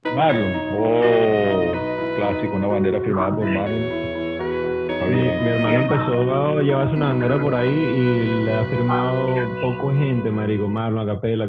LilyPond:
<<
  \new Staff \with { instrumentName = "Soprano saxophone" } { \time 7/8 \key b \major \tempo 4 = 120 b'8 cis''4 r8 dis''4. | b'2 r4. | b'8 cis''4. b'4 cis''8 | dis''2~ dis''8 r4 |
b'2.~ b'8~ | b'2.~ b'8 | }
  \new Staff \with { instrumentName = "Felt piano" } { \time 7/8 \key b \major dis'8 e'8 dis'8 dis'8 fis'8 fis'8 dis'8 | dis'8 e'8 dis'8 dis'8 fis'8 fis'8 dis'8 | e'8 fis'8 e'8 e'8 fis'8 fis'8 dis'8 | dis'8 e'8 dis'8 dis'8 fis'8 fis'8 dis'8 |
<b dis' fis' b'>2.~ <b dis' fis' b'>8~ | <b dis' fis' b'>2.~ <b dis' fis' b'>8 | }
  \new Staff \with { instrumentName = "Double bass" } { \clef bass \time 7/8 \key b \major b,,2.~ b,,8~ | b,,2.~ b,,8 | e,2.~ e,8 | b,,2.~ b,,8 |
b,,2.~ b,,8~ | b,,2.~ b,,8 | }
>>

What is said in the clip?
Marlon. Oh, clásico, una bandera firmada por Marlon. Está Mi, bien. mi hermano empezó a llevarse una bandera por ahí y le ha firmado poco gente, marico, Marlon, Acapela.